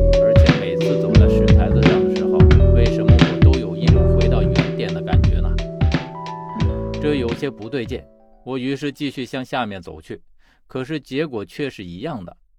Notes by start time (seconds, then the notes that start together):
Already playing: E3 D4 E4 F#4 G4 C#5
0.13 closed hi-hat
0.36 kick, snare
0.47 B4, finger snap, snare, closed hi-hat
0.79 E3 E4 F#4, open hi-hat
0.84 G4 D5
1.09 A3 E4
1.15 A1 G3 A4, kick, closed hi-hat
1.20 B4 C#5
1.48 kick, closed hi-hat
1.71 C#2
1.83 F#4, finger snap, snare, closed hi-hat
2.16 closed hi-hat
2.40 A1, kick
2.46 E3 E4
2.51 E1 E4 F#4, kick, closed hi-hat
2.56 G4 D5
2.86 closed hi-hat
3.08 kick, snare
3.19 finger snap, snare, closed hi-hat
3.42 kick
3.53 closed hi-hat
3.82 E3 E4
3.87 E1 F#4, kick, closed hi-hat
3.93 G4 D5
4.21 closed hi-hat
4.44 B1
4.56 finger snap, snare, closed hi-hat
4.89 closed hi-hat
5.13 G1, kick
5.24 E1, kick, closed hi-hat
5.58 E5, closed hi-hat
5.81 G5, kick, snare
5.92 A5, finger snap, snare, closed hi-hat
6.15 B5
6.26 A5, closed hi-hat
6.49 B5
6.56 A3 E4
6.60 A1 G4, kick, closed hi-hat
6.66 B4 C#5
6.94 closed hi-hat
7.17 E2
7.28 finger snap, snare, closed hi-hat
7.62 C#5, closed hi-hat
7.86 C#2, kick
7.99 E5
8.20 G5
8.33 F#5
8.54 B4
8.67 C#5 G5
8.88 F#5 A5
9.01 E5 B5
9.22 C#5